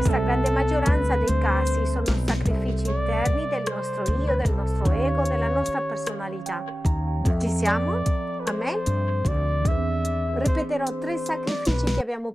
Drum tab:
HH |x-x-x-x-x-x-|x-x-x-x-x-x-|x-x-x-x-x-x-|x-x-x-x-x-x-|
SD |----------oo|------r-----|------r-----|------r-----|
BD |o---o-------|o---o-----o-|o---------o-|o---o-----o-|

HH |x-x-x-x-x-x-|
SD |---------ooo|
BD |o---o-------|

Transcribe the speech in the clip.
stragrande maggioranza dei casi sono sacrifici interni del nostro io, del nostro ego, della nostra personalità. Ci siamo? Amen? Ripeterò tre sacrifici che abbiamo